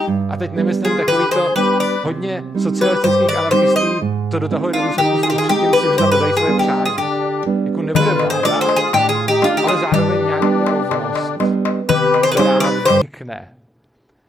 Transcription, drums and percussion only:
7.95 darbuka dum medium
8.19 darbuka tek medium
8.43 darbuka tek medium
8.69 darbuka tek medium
8.93 darbuka tek medium
9.42 darbuka tek medium
9.55 darbuka tek soft
9.67 darbuka tek medium
9.92 darbuka dum medium
10.42 darbuka tek medium
10.66 darbuka tek medium
10.91 darbuka tek medium
11.15 darbuka tek medium
11.40 darbuka tek medium
11.53 darbuka tek soft
11.65 darbuka tek medium
11.90 darbuka dum medium
12.14 darbuka tek medium
12.39 darbuka tek medium
12.64 darbuka tek medium
12.88 darbuka tek medium

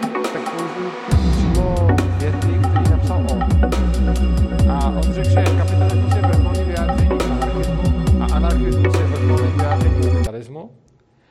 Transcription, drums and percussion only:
0.02 closed hi-hat medium
0.02 high conga medium
0.02 low conga medium
0.02 low woodblock medium
0.24 snare loud
0.24 closed hi-hat medium
0.46 closed hi-hat medium
0.46 high conga medium
0.46 low woodblock medium
0.59 closed hi-hat medium
1.11 kick loud
1.11 closed hi-hat medium
1.11 crash loud
1.33 closed hi-hat medium
1.55 closed hi-hat medium
1.77 closed hi-hat medium
1.98 snare loud
1.98 closed hi-hat medium
2.20 closed hi-hat medium
2.42 closed hi-hat medium
2.64 closed hi-hat medium
2.64 low woodblock medium
2.76 low woodblock medium
2.85 kick loud
2.85 closed hi-hat medium
3.07 closed hi-hat medium
3.29 closed hi-hat medium
3.41 low woodblock medium
3.50 kick loud
3.50 closed hi-hat medium
3.72 snare loud
3.72 closed hi-hat medium
3.94 closed hi-hat medium
4.16 closed hi-hat medium
4.37 kick medium
4.37 closed hi-hat medium
4.59 kick loud
4.59 closed hi-hat medium
4.81 closed hi-hat medium
5.03 closed hi-hat medium
5.24 closed hi-hat medium
5.46 snare loud
5.46 closed hi-hat medium
5.68 closed hi-hat medium
5.90 closed hi-hat medium
6.11 closed hi-hat medium
6.11 low woodblock medium
6.24 low woodblock medium
6.33 kick loud
6.33 closed hi-hat medium
6.55 closed hi-hat medium
6.77 closed hi-hat medium
6.89 low woodblock medium
6.98 kick loud
6.98 closed hi-hat medium
7.20 snare loud
7.20 closed hi-hat medium
7.42 closed hi-hat medium
7.42 low woodblock medium
7.63 closed hi-hat medium
7.85 kick medium
7.85 closed hi-hat medium
8.07 kick loud
8.07 closed hi-hat medium
8.29 closed hi-hat medium
8.50 closed hi-hat medium
8.72 closed hi-hat medium
8.94 snare loud
8.94 closed hi-hat medium
9.16 closed hi-hat medium
9.37 closed hi-hat medium
9.59 closed hi-hat soft
9.59 low woodblock medium
9.71 low woodblock medium
9.81 kick loud
9.81 closed hi-hat medium
10.03 closed hi-hat medium

